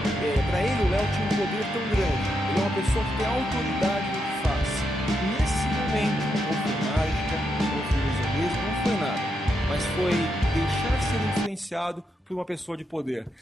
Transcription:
Already playing: F1
0.04 G2 D3 G3 A#3 D4 F5, snare, ride
0.36 G1 G2 D3 G3 A#3 D4 G5, kick, ride
0.67 G2 D3 G3 A#3 D4, ride
0.83 G1, kick
0.98 G1 G2 D3 G3 A#3 D4, ride
1.30 G2 D3 G3 A#3 D4, snare, ride
1.62 G2 D3 G3 A#3 D4 F5, ride
1.92 C2 C3 G3 C4 D#4 G5, kick, crash
2.09 G2, kick
2.24 C3 G3 C4 D#4, ride
2.55 C3 G3 C4 D#4 A5, snare, ride
2.87 C2 C3 G3 C4 D#4, kick, ride
3.19 C3 G3 C4 D#4 G5, ride
3.51 D#2 C3 G3 C4 D#4 G5, ride
3.83 C3 G3 C4 D#4, snare, ride
4.14 C3 G3 C4 D#4, ride
4.44 D2 D3 G3 A3 D4 D5, kick, ride
4.61 C2, kick
4.75 D3 G3 A3 D4, ride
5.08 D3 G3 A3 D4 F5, snare, ride
5.39 D2 D3 G3 A3 D4 G5, kick, ride
5.55 snare
5.71 D3 G3 A3 D4, snare
5.87 D2, snare
6.02 D2 D3 G3 A3 D4, snare
6.19 snare
6.33 D3 G3 A3 D4, snare
6.51 snare
6.64 D3 G3 A3 D4 F5, snare
6.82 snare
6.96 G1 G2 D3 G3 A#3 D4 G5, kick, crash, ride
7.12 D2, kick
7.28 G2 D3 G3 A#3 D4, ride
7.59 G2 D3 G3 A#3 D4 A5, snare, ride
7.89 G1 G2 D3 G3 A#3 D4, kick, ride
8.08 snare
8.22 G2 D3 G3 A#3 D4 G5, ride
8.53 A#1 G2 D3 G3 A#3 D4 G5, ride
8.85 G2 D3 G3 A#3 D4, snare, ride
9.16 G2 D3 G3 A#3 D4, ride
9.47 G1 G2 D3 G3 A#3 D4 D5, kick, ride
9.64 F1, kick
9.77 G2 D3 G3 A#3 D4, ride
10.10 G2 D3 G3 A#3 D4 F5, snare, ride
10.41 G1 G2 D3 G3 A#3 D4 G5, kick, ride
10.73 G2 D3 G3 A#3 D4, ride
10.89 G1, kick
11.04 G1 G2 D3 G3 A#3 D4, ride
11.34 G2 D3 G3 A#3 D4, snare, ride

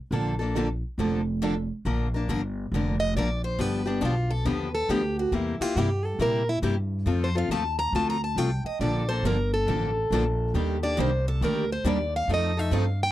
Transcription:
0.11 A#1 D3 F3 A#3 D4 A4
0.39 A#3 D4 A4
0.56 D3 F3 A#3 D4 A4
0.98 F1 D3 F3 A#3 D4 A4
1.42 D3 F3 A#3 D4 A4
1.85 A#1 D3 F3 A#3 D4 A#4
2.14 A#3 D4 A#4
2.28 G1 D3 F3 A#3 D4 A#4
2.72 F1 D3 F3 A#3 D4
2.76 A#4
3.00 D#5
3.15 A#1 D3 F3 A#3 D4 A#4 D5
3.44 C5
3.59 G1 D3 F3 B3 D4 G4 B4
3.85 B3 D4 G4
4.01 B1 D3 F3 B3 D4 F4 G4
4.31 A4
4.45 D#2 D3 F3 B3 D4 G4 B4
4.75 A4
4.89 D2 D3 F3 B3 D4 G4
5.19 F#4
5.32 E2 C3 G3 A#3 E4 G4
5.60 A#3 E4 F4 G4, muted upright bass stroke
5.76 G2 C3 G3 A#3 E4 G4
6.05 A4
6.19 A#2 C3 G3 A#3 E4 G4 A#4
6.49 E4
6.62 G2 C3 G3 A#3 E4 G4
7.06 F2 F3 A3 C4 F4 A4
7.24 C5
7.35 C4 F4 A4 F5
7.49 D#2 F3 A3 C4 F4 A5
7.53 A4
7.79 A#5
7.92 D2 F3 A3 C4 F4 A4 A5
8.10 A#5
8.24 A5
8.36 C2 F3 A3 C4 F4 A4 G5
8.64 D#5, muted upright bass stroke
8.79 A#1 D3 F3 A#3 D4 A4 D5
9.09 A#3 D4 A4 C5
9.23 G1 D3 F3 A#3 D4 A4 A#4
9.54 A4
9.67 A1 D3 F3 A#3 D4 A4
10.10 A#1 D3 F3 A#3 D4 A4
10.54 D#2 D#3 G3 A#3 D4 G4
10.83 A#3 D4 G4 D5
10.97 C2 D#3 G3 A#3 D4 G4 C5
11.28 A4
11.41 D2 D#3 G3 A#3 D4 G4 A#4
11.72 C5
11.84 D#2 D#3 G3 A#3 D4 G4 D5
12.16 F5
12.28 F2 F3 A3 C4 D#4 A4
12.34 D#5
12.57 A3 D#4 A4 E5
12.71 G2 F3 A3 C4 D#4 A4
12.76 F5
13.03 G5

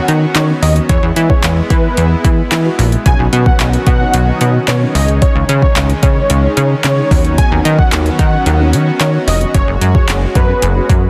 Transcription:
Already playing: D#3 F#3 B3 C#4 D#4 F#4 C#5
0.08 D#3, closed hi-hat
0.35 D#3 C#5, clap, closed hi-hat
0.49 B3 C#4 D#4 F#4 C#5
0.62 D#2 D#5, open hi-hat
0.76 closed hi-hat
0.89 E2 G#3 B3 E4 G#4 C#5, kick, closed hi-hat
1.03 E2
1.16 E3, closed hi-hat
1.30 B3 E4 G#4 C#5, kick
1.44 E2, clap, closed hi-hat
1.70 E3 B4, kick, closed hi-hat
1.84 B3 E4 A#4
1.97 E2, closed hi-hat
2.11 B3 E4 G#4
2.24 E3, kick, closed hi-hat
2.52 E3, clap, closed hi-hat
2.65 B3 E4 F#4
2.79 A#1, open hi-hat
2.92 closed hi-hat
3.06 B1 D#3 F#3 B3 C#4 D#4 F#4 C#5 G#5, kick, closed hi-hat
3.19 B1
3.33 B2, closed hi-hat
3.46 B3 C#4 D#4 F#4 B4 F#5, kick
3.60 B1, clap, closed hi-hat
3.73 closed hi-hat
3.87 B2 F#5, kick, closed hi-hat
4.00 B3 C#4 D#4 F#4 D#5
4.14 B1, closed hi-hat
4.27 B3 C#4 D#4 F#4 D#5
4.41 B2, closed hi-hat
4.68 B2 C#5, clap, closed hi-hat
4.81 B3 C#4 D#4 F#4 C#5
4.95 C#2 G#3 D#4 G#4 C#5 D#5, open hi-hat
5.08 closed hi-hat
5.22 C#5, kick, closed hi-hat
5.35 C#2
5.49 C#3, closed hi-hat
5.62 D#4 G#4 C#5, kick
5.76 C#2, clap, closed hi-hat
5.90 closed hi-hat
6.03 C#3 C#5, kick, closed hi-hat
6.16 D#4 G#4 C#5
6.30 C#2, closed hi-hat
6.43 D#4 G#4 C#5
6.57 C#3, closed hi-hat
6.84 C#3 C#5, clap, closed hi-hat
6.98 D#4 G#4 C#5
7.11 D#2 F#3 B3 C#4 D#4 F#4 C#5, kick, open hi-hat
7.25 closed hi-hat
7.38 G#5, kick, closed hi-hat
7.52 D#2
7.65 D#3, closed hi-hat
7.79 B3 C#4 D#4 F#4 C#5 F#5, kick
7.92 D#2, clap, closed hi-hat
8.06 closed hi-hat
8.19 D#3 F#5, kick, closed hi-hat
8.33 B3 C#4 D#4 F#4 C#5
8.46 D#2, closed hi-hat
8.60 B3 C#4 D#4 F#4 C#5
8.73 D#3, closed hi-hat
9.00 D#3 C#5, clap, closed hi-hat
9.14 B3 C#4 D#4 F#4 C#5
9.27 F1 D#5, open hi-hat
9.41 closed hi-hat
9.54 F#1 G#3 C#4 F#4 G#4 C#5, kick, closed hi-hat
9.68 F#1
9.81 F#2, closed hi-hat
9.95 C#4 F#4 G#4 C#5, kick
10.08 F#1, clap, closed hi-hat
10.35 F#2 B4, kick, closed hi-hat
10.49 C#4 F#4 G#4
10.62 F#1, closed hi-hat
10.76 C#4 F#4 G#4
10.89 F#2, kick, closed hi-hat

